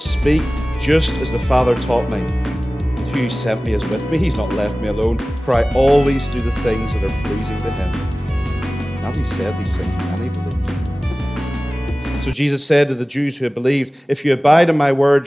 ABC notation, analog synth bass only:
X:1
M:4/4
L:1/8
Q:1/4=175
K:Bm
V:1 name="Analog synth bass" clef=bass
B,,,6- B,,, B,,, | B,,, B,,,6- B,,, | B,,, B,,,6- B,,, | B,,, B,,,3 F,,,2 z2 |
F,,,6- F,,, F,,, | F,,, F,,,6- F,,, | F,,, F,,,6- F,,, | F,,, F,,,6 F,,, |
B,,,6- B,,, B,,, |]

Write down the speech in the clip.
speak just as the Father taught me. And who sent me is with me. He's not left me alone, for I always do the things that are pleasing to Him. And as he said these things, many believed in Him. So Jesus said to the Jews who had believed, If you abide in my word,